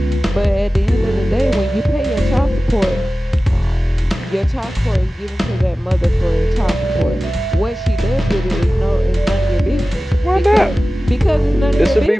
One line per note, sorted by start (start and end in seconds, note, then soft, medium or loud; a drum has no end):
0.00 0.21 C#2 loud
0.00 0.16 D3 medium
0.00 0.16 G#3 medium
0.00 0.17 B3 medium
0.00 0.17 C#4 medium
0.00 0.17 F4 medium
0.00 0.53 B4 medium
0.12 ride soft
0.24 0.85 F1 medium
0.24 snare loud
0.24 hi-hat pedal soft
0.24 ride medium
0.45 kick medium
0.75 kick medium
0.75 ride medium
0.88 1.50 F#1 medium
0.88 1.28 F#3 medium
0.88 1.29 A3 medium
0.88 1.29 C4 medium
0.88 1.29 E4 medium
0.88 1.30 F#4 medium
0.88 1.44 A4 loud
0.88 kick loud
0.88 ride medium
1.40 2.21 D5 medium
1.40 ride soft
1.52 2.14 C2 medium
1.52 snare loud
1.52 hi-hat pedal soft
1.52 ride medium
1.85 kick medium
2.04 snare soft
2.04 ride medium
2.16 2.79 F1 medium
2.16 2.57 G3 medium
2.16 2.57 A3 medium
2.16 2.58 C4 medium
2.16 2.58 D#4 medium
2.16 2.58 F4 medium
2.16 2.52 C5 loud
2.16 ride medium
2.37 kick medium
2.51 2.83 B4 medium
2.70 ride medium
2.82 3.44 D#1 medium
2.82 3.31 C5 medium
2.82 snare loud
2.82 hi-hat pedal soft
2.82 ride medium
3.33 kick medium
3.33 ride medium
3.46 4.08 E1 loud
3.46 kick loud
3.46 ride medium
3.98 ride soft
4.11 4.73 B1 medium
4.11 snare loud
4.11 hi-hat pedal medium
4.11 ride medium
4.43 kick medium
4.63 snare soft
4.63 ride medium
4.75 5.07 A1 loud
4.75 ride medium
4.95 kick medium
5.08 5.39 C#2 medium
5.28 ride soft
5.39 6.02 D#1 medium
5.39 snare loud
5.39 hi-hat pedal soft
5.39 ride medium
5.60 kick medium
5.91 kick loud
5.91 ride medium
6.04 6.66 E1 medium
6.04 kick loud
6.04 ride medium
6.08 6.60 A4 medium
6.56 ride soft
6.61 7.04 D5 medium
6.69 7.31 B1 medium
6.69 snare loud
6.69 hi-hat pedal medium
6.69 ride medium
6.90 snare soft
7.00 7.26 G3 medium
7.00 7.26 A3 medium
7.00 7.26 B3 medium
7.00 7.26 D4 medium
7.00 7.26 F#4 medium
7.00 7.23 B4 medium
7.00 kick medium
7.21 8.27 E5 medium
7.21 snare soft
7.21 ride medium
7.33 7.95 G1 medium
7.33 ride medium
7.53 kick medium
7.86 kick medium
7.86 ride medium
7.98 8.60 D#1 medium
7.98 snare medium
7.98 hi-hat pedal soft
7.98 ride medium
8.19 snare medium
8.31 snare medium
8.50 snare medium
8.50 ride soft
8.63 9.24 E1 medium
8.63 9.17 A4 loud
8.63 kick loud
8.63 ride medium
9.14 9.61 D5 medium
9.14 ride soft
9.27 9.89 F#1 medium
9.27 snare medium
9.27 hi-hat pedal medium
9.27 ride medium
9.58 9.84 G#3 medium
9.58 9.84 B3 medium
9.58 9.84 C#4 medium
9.58 9.84 D4 medium
9.58 9.85 F4 medium
9.58 9.75 C#5 medium
9.58 kick medium
9.79 snare soft
9.79 ride medium
9.91 10.53 C#2 loud
9.91 10.86 B4 medium
9.91 ride medium
10.12 kick medium
10.44 ride medium
10.55 11.18 F1 medium
10.55 11.20 G#3 medium
10.55 11.21 B3 medium
10.55 11.21 C#4 medium
10.55 11.21 D4 medium
10.55 11.21 F4 medium
10.55 snare loud
10.55 hi-hat pedal soft
10.55 ride medium
10.77 kick medium
11.08 kick medium
11.08 ride medium
11.21 11.82 F#1 loud
11.21 11.75 A4 medium
11.21 kick loud
11.21 ride medium
11.52 11.78 F#3 medium
11.52 11.78 A3 medium
11.52 11.78 C4 medium
11.52 11.78 E4 medium
11.52 11.78 F#4 medium
11.73 12.06 D5 medium
11.73 ride medium
11.85 12.06 C2 medium
11.85 snare medium
11.85 hi-hat pedal medium
11.85 ride medium